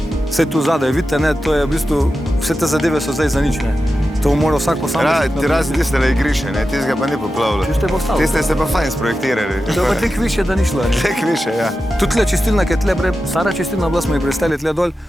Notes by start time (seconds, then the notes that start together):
Already playing: C#3 G#3 A#3
0.01 cabasa
0.11 D#1 C#4 D#4 F4 G#4 A#4 D#5, kick, open hi-hat, cabasa
0.27 open hi-hat, cabasa
0.38 low conga, cabasa
0.52 C#4 D#4 G#4 A#4, open hi-hat, cabasa
0.56 F5
0.65 finger snap, open hi-hat, cabasa
0.81 open hi-hat, cabasa
0.92 kick, cabasa
1.08 cabasa
1.19 kick, open hi-hat, cabasa
1.35 cabasa
1.45 D#1, finger snap, kick, cabasa
1.61 low conga, cabasa
1.72 open hi-hat, cabasa
1.88 open hi-hat, cabasa
2.00 C#2, cabasa
2.15 open hi-hat, low conga, cabasa
2.25 G#1 A#3 D#4 G4 G#4 C5 G5, kick, open hi-hat, cabasa
2.41 open hi-hat, cabasa
2.53 cabasa
2.66 A#3 D#4 G4 G#4, open hi-hat, cabasa
2.70 D#5
2.80 finger snap, open hi-hat, cabasa
2.95 open hi-hat, cabasa
3.07 cabasa
3.22 kick, cabasa
3.33 D#1, kick, open hi-hat, cabasa
3.49 low conga, cabasa
3.60 G#1, finger snap, cabasa
3.77 cabasa
3.87 open hi-hat, cabasa
4.02 open hi-hat, cabasa
4.14 G#1, cabasa
4.29 open hi-hat, cabasa
4.40 A#1 A#3 C#4 F4 G#4 C5, kick, open hi-hat, cabasa
4.56 open hi-hat, cabasa
4.67 low conga, cabasa
4.81 A#3 C#4 F4 G#4, open hi-hat, cabasa
4.85 C#5
4.94 finger snap, open hi-hat, cabasa
5.10 open hi-hat, cabasa
5.21 kick, cabasa
5.36 open hi-hat, cabasa
5.47 kick, open hi-hat, cabasa
5.64 cabasa
5.74 A#1, finger snap, kick, cabasa
5.90 low conga, cabasa
6.01 open hi-hat, cabasa
6.16 open hi-hat, cabasa
6.28 G#1, cabasa
6.43 open hi-hat, low conga, cabasa
6.54 D#1 C#3 C#4 D#4 G#4 A#4 D#5, kick, open hi-hat, cabasa
6.70 open hi-hat, cabasa
6.82 F5, cabasa
6.96 C#4 D#4 G#4 A#4, open hi-hat, cabasa
7.00 F5
7.08 G5, finger snap, open hi-hat, cabasa
7.24 open hi-hat, cabasa
7.35 G#5, cabasa
7.51 kick, cabasa
7.62 A#1 C#5, kick, open hi-hat, cabasa
7.77 low conga, cabasa
7.88 D#1 C5, finger snap, cabasa
8.05 cabasa
8.15 A#4, open hi-hat, cabasa
8.31 open hi-hat, cabasa
8.42 D#1 D#5, cabasa
8.57 open hi-hat, cabasa
8.64 D#5
8.69 D#1 C#4 D#4 G#4 A#4 C#5 D#5, kick, open hi-hat, cabasa
8.85 open hi-hat, cabasa
8.96 low conga, cabasa
9.10 C#4 D#4 G#4 A#4 F5, open hi-hat, cabasa
9.23 finger snap, open hi-hat, cabasa
9.38 open hi-hat, cabasa
9.50 kick, cabasa
9.66 cabasa
9.77 kick, open hi-hat, cabasa
9.93 cabasa
10.03 D#1, finger snap, kick, cabasa
10.18 low conga, cabasa
10.30 open hi-hat, cabasa
10.45 open hi-hat, cabasa
10.56 C#2 C5, cabasa
10.72 open hi-hat, low conga, cabasa
10.83 G#1 G#3 A#3 D#4 G4 G#4 C5 G5, kick, open hi-hat, cabasa
10.99 open hi-hat, cabasa
11.10 G#5, cabasa
11.24 A#3 D#4 G4 G#4, open hi-hat, cabasa
11.28 D#5
11.37 G5, finger snap, open hi-hat, cabasa
11.53 open hi-hat, cabasa
11.65 cabasa
11.79 kick, cabasa
11.90 D#1 F5, kick, open hi-hat, cabasa
12.06 low conga, cabasa
12.17 G#1 D#5, finger snap, cabasa
12.33 cabasa
12.44 open hi-hat, cabasa
12.60 open hi-hat, cabasa
12.71 G#1, cabasa
12.87 open hi-hat, cabasa
12.92 D#5
12.96 A#1 A#3 C#4 F4 G#4 C#5, kick, open hi-hat, cabasa
13.13 open hi-hat, cabasa
13.24 low conga, cabasa
13.38 A#3 C#4 F4 G#4, open hi-hat, cabasa
13.42 C#5
13.51 finger snap, open hi-hat, cabasa
13.67 open hi-hat, cabasa
13.78 A#4, kick, cabasa
13.94 open hi-hat, cabasa
14.03 C#3 G#3 A#3 C#4 E4 G#4 C5, kick, open hi-hat, cabasa
14.07 C5
14.20 open hi-hat, cabasa
14.31 finger snap, kick, cabasa
14.47 low conga